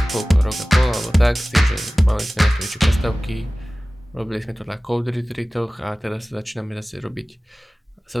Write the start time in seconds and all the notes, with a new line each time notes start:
0.10 open hi-hat
0.20 closed hi-hat
0.30 kick, closed hi-hat
0.41 closed hi-hat
0.51 open hi-hat
0.62 closed hi-hat
0.72 kick, clap, closed hi-hat
0.83 closed hi-hat
0.93 open hi-hat
1.04 closed hi-hat
1.14 kick, closed hi-hat
1.25 closed hi-hat
1.35 open hi-hat
1.46 closed hi-hat
1.56 kick, clap, closed hi-hat
1.67 closed hi-hat
1.77 open hi-hat
1.88 closed hi-hat
1.98 kick, closed hi-hat
2.09 closed hi-hat
2.19 open hi-hat
2.30 closed hi-hat
2.40 kick, clap, closed hi-hat
2.51 closed hi-hat
2.61 open hi-hat
2.72 closed hi-hat
2.82 kick, clap, floor tom, impact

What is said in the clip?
koľko, rok a pol alebo tak, s tým, že mali sme nejaké väčšie prestavky, robili sme to na code retreatoch a teraz sa začíname zase robiť, sa